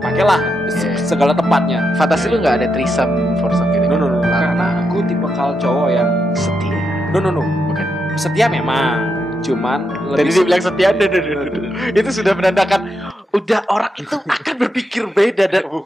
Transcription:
X:1
M:3/4
L:1/8
Q:1/4=85
K:Dm
V:1 name="Harp"
[daa'] [gg']2 [ff'] [ee'] [gg'] | [ff'] [ee'] [dd'] [ee'] [dd']2 | [gg'] [ff']2 [ee'] [dd'] [ff'] | [c'c''] [bb']2 [aa'] [gg'] [bb'] |
[aa'] [gg']2 [ff'] [^c^c']2 | [dd']6 |]
V:2 name="Harp"
[F,,,F,,A,] [A,D] [F,A,D] [A,D] [F,A,D] [A,D] | D,, [A,D] [F,A,D] [A,D] [F,A,D] [A,D] | [B,,,B,,] [A,D] [F,A,D] [A,D] [F,A,D] [A,D] | [G,,,G,,] [G,_E] [_E,G,E] [G,E] [E,G,E] [G,E] |
A,,, [E,E] B,,, [A,D] A,,, [A,E] | D,, [A,F] [F,A,F] [A,F] [F,A,F] [A,F] |]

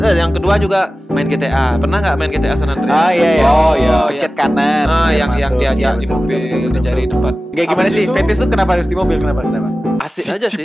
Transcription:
X:1
M:4/4
L:1/16
Q:"Swing 16ths" 1/4=72
K:Em
V:1 name="FM electric piano"
[E,A,CDG]2 [E,A,CDG] z2 [E,A,CDG]3 [E,A,CDG]3 [E,A,CDG]2 [F,A,B,DF]2 [F,A,B,DF]- | [F,A,B,DF]2 [F,A,B,DF] z2 [F,A,B,DF]3 [F,A,B,DF]3 [F,A,B,DF]2 [E,A,B,DF]2 [E,A,B,DF]- | [E,A,B,DF]2 [E,A,B,DF] z2 [E,A,B,DF]3 [E,A,B,DF]3 [E,A,B,DF]2 [E,A,B,CG]2 [E,A,B,CG] |]
V:2 name="FM bass" clef=bass
D,,2 D,, z4 D,,4 A,,, C,, z3 | B,,,2 B,,, z4 B,,,2 B,,, B,,,3 F,,, z2 | B,,,2 B,,, z4 B,,,4 F,,, A,,, z3 |]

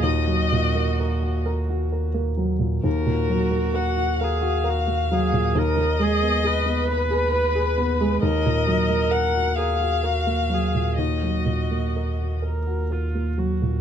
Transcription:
X:1
M:6/8
L:1/16
Q:3/8=44
K:Ebm
V:1 name="Violin"
e6 z6 | B4 g2 f6 | e6 c6 | e4 g2 f6 |
e6 z6 |]
V:2 name="Viola"
G8- G z3 | G6 A2 G2 A2 | B2 A2 c8 | B6 A2 G2 A2 |
G6 B2 F2 G2 |]
V:3 name="Grand piano"
[E,,B,,] G, B,, B, B G B G B B, G, B,, | E,, B,, G, B, B G B G B B, G, B,, | E,, E, A, C A C c A c A C A, | E,, B,, G, B, B G B G B B, G, B,, |
E,, G, B,, B, B G B G B B, G, B,, |]
V:4 name="Sub bass" clef=bass
E,,12 | E,,12- | E,,12 | E,,12- |
E,,12 |]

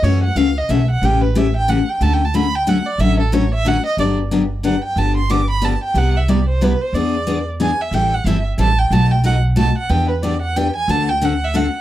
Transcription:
X:1
M:3/4
L:1/16
Q:"Swing" 1/4=182
K:D
V:1 name="Violin"
c2 f2 =f2 _e2 =e2 ^f2 | g2 B2 e2 g2 f2 g2 | (3a2 g2 a2 b2 g2 f2 d2 | e2 A2 c2 e2 f2 _e2 |
[K:G] d2 z6 f2 g2 | a2 c'2 d'2 b2 a2 g2 | f2 e2 d2 c2 B2 c2 | d6 z2 ^g2 e2 |
g2 f2 e2 z2 a2 g2 | a2 g2 f2 z2 a2 f2 | g2 B2 d2 f2 g2 _a2 | a2 g2 f2 e2 f3 z |]
V:2 name="Steel-string acoustic guitar"
[C,E,A,CF]2 z2 [C,E,A,CF]2 z2 [C,E,A,CF]2 z2 | [C,E,A,CG]2 z2 [C,E,A,CG]2 z2 [C,E,A,CG]2 z2 | [D,F,A,CF]2 z2 [D,F,A,CF]2 z2 [D,F,A,CF]2 z2 | [D,F,A,CF]2 z2 [D,F,A,CF]2 z2 [D,F,A,CF]2 z2 |
[K:G] [D,F,B,DG]2 z2 [D,F,B,DG]2 z2 [D,F,B,DG]2 z2 | [D,=F,B,DG]2 z2 [D,F,B,DG]2 z2 [D,F,B,DG]2 z2 | [C,G,B,EG]2 z2 [C,G,B,EG]2 z2 [C,G,B,EG]2 z2 | [E,B,D^G]2 z2 [E,B,DG]2 z2 [E,B,DG]2 z2 |
[E,G,CEA]2 z2 [E,G,CEA]2 z2 [E,G,CEA]2 z2 | [B,,F,A,^DF]2 z2 [B,,F,A,DF]2 z2 [B,,F,A,DF]2 z2 | [E,B,DG]2 z2 [E,B,DG]2 z2 [E,B,DG]2 z2 | [D,A,CFA]2 z2 [D,A,CFA]2 z2 [D,A,CFA]2 z2 |]
V:3 name="Upright bass" clef=bass
F,,4 C,,4 B,,,4 | A,,,12 | D,,12 | A,,,12 |
[K:G] G,,,12 | G,,,12 | C,,12 | E,,12 |
A,,,4 G,,,4 A,,,4 | B,,,12 | E,,12 | D,,12 |]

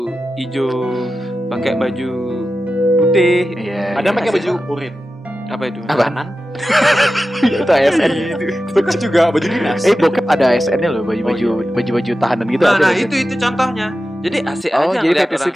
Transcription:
X:1
M:4/4
L:1/8
Q:1/4=82
K:Clyd
V:1 name="Harp"
[ce]2 f2 e3 B | _B2 c2 d2 =f2 | g2 a2 g3 d | c2 d2 e4 |
[K:C] g2 a2 g3 d |]
V:2 name="Harp"
[C,G,C] [B,E] [G,B,E] [B,E] G,, [B,E] [G,B,E] [B,E] | C, [_B,D] [_A,B,D] [B,D] C, [B,D] [A,B,D] [B,D] | C, [B,D] [G,B,D] [B,D] G,, [B,D] [G,B,D] [B,D] | A,, [B,D] [G,B,D] [B,D] E,, [B,D] [G,B,D] [B,D] |
[K:C] C, [DE] [G,DE] [DE] G,, [DE] [G,DE] [DE] |]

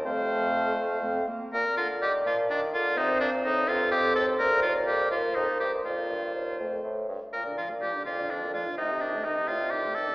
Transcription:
X:1
M:6/8
L:1/16
Q:3/8=83
K:Bb
V:1 name="Flute"
f8- f2 z2 | d12- | d6 c6- | c6 c6 |
d6 c4 z2 | d12 | e12 |]
V:2 name="Clarinet"
C6 A,2 C2 B,2 | d12 | c6 A6 | d6 c6 |
c8- c z3 | d6 d6 | e6 d6 |]
V:3 name="Oboe"
c8- c2 z2 | B2 F2 G2 F2 D2 F2 | E2 D2 E2 F2 G2 A2 | B2 F2 G2 F2 E2 G2 |
F6 z6 | B2 F2 G2 F2 D2 F2 | E2 D2 E2 F2 G2 A2 |]
V:4 name="French horn" clef=bass
A,8- A,2 z2 | B,6 B,6 | C6 C6 | B,12 |
B,6 A,4 z2 | B,, D, F, B, F, D, B,, D, F, B, F, D, | A,, C, E, A, E, C, A,, C, E, A, E, C, |]
V:5 name="Bassoon" clef=bass
F,,8- F,,2 z2 | B,,2 D,2 E,2 F,2 E,2 D,2 | C,2 B,,2 A,,2 G,,2 F,,2 E,,2 | D,,2 E,,2 F,,2 E,,2 F,,2 G,,2 |
F,,2 G,,2 E,,2 F,,2 A,,2 G,,2 | B,,6 F,,6 | C,6 C,6 |]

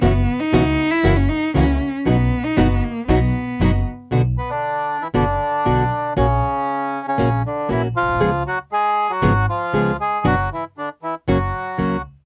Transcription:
X:1
M:4/4
L:1/16
Q:1/4=117
K:B
V:1 name="String section"
[B,EF]2 z2 [B,EF]2 z2 [A,EF]2 z2 [A,EF]2 z2 | [B,DF]2 z2 [B,DF]2 z2 [B,DF]2 z2 [B,DF]2 z2 | [K:Bm] z16 | z16 |
z16 | z16 |]
V:2 name="Cello"
B,3 D4 E2 C D2 C3 z | B,3 D B,2 A,2 B,6 z2 | [K:Bm] z16 | z16 |
z16 | z16 |]
V:3 name="Bandoneon"
z16 | z16 | [K:Bm] z2 [B,B] [D,D]4 [E,E] [D,D]8 | [C,C]6- [C,C] [C,C]3 [D,D]2 [E,E]2 [^E,^E]2- |
[^E,^E]2 [F,F]2 [^G,^G]3 [F,F]3 [E,E]4 [G,G]2 | [F,F]2 [E,E]2 [D,D]2 [E,E]2 [F,F]6 z2 |]
V:4 name="Nylon-string guitar"
[B,,E,B,CF]2 z2 [B,,E,B,CF]2 z2 [C,E,A,CF]2 z2 [C,E,A,CF]2 z2 | [B,,F,B,DF]2 z2 [B,,F,B,DF]2 z2 [B,,F,B,DF]2 z2 [B,,F,B,DF]2 z2 | [K:Bm] [B,,D,B,DF]2 z6 [B,,D,B,DF]2 z2 [B,,D,B,DF]2 z2 | [^A,CF]2 z6 [A,CF]2 z2 [A,CF]2 z2 |
[C,^E,^G,B,^G]2 z6 [C,E,G,B,G]2 z2 [C,E,G,B,G]2 z2 | [B,,F,B,DF]2 z6 [C,F,^A,CF]2 z2 [C,F,A,CF]2 z2 |]
V:5 name="Upright bass" clef=bass
F,,,3/2 z2 z/2 C,,3/2 z2 z/2 F,,,3/2 z2 z/2 C,,3/2 z2 z/2 | B,,,3/2 z2 z/2 F,,,3/2 z2 z/2 B,,,3/2 z2 z/2 F,,,3/2 z2 z/2 | [K:Bm] B,,,3/2 z6 z/2 F,,,3/2 z2 z/2 B,,,3/2 z2 z/2 | ^A,,,3/2 z6 z/2 A,,,3/2 z2 z/2 A,,,3/2 z A,,,/2 B,,,/2 =C,,/2 |
C,,3/2 z6 z/2 ^G,,,3/2 z2 z/2 C,,3/2 z2 z/2 | F,,,3/2 z6 z/2 F,,,3/2 z2 z/2 C,,3/2 z2 z/2 |]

